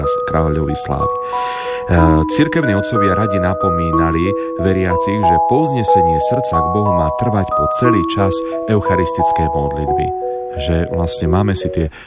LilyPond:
\new Staff \with { instrumentName = "Celesta" } { \time 3/4 \key b \major \tempo 4 = 92 << { dis'''4. cis'''8 b''4 | b''4 fis'''8 dis'''4 dis'''8 | \key e \lydian cis'''4. b''8 gis''4 | gis''4 cis'''8 b''4 dis'''8 |
cis'''4. b''8 gis''4 | fis''2~ fis''8 r8 | } \\ { b'8 b'8 fis''8 b'8 fis''8 b'8 | dis'8 b'8 dis''8 b'8 dis''8 b'8 | e'8 b'8 e''8 b'8 e''8 b'8 | b'8 dis''8 fis''8 dis''8 fis''8 dis''8 |
e'8 b'8 e''8 b'8 e''8 b'8 | fis'8 b'8 dis''8 b'8 fis'8 <ais' cis''>8 | } >> }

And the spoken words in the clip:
kráľovi slávy. E, cirkevní otcovia radi napomínali veriacich, že povznesenie srdca k Bohu má trvať po celý čas eucharistické modlitby. Že vlastne máme si tie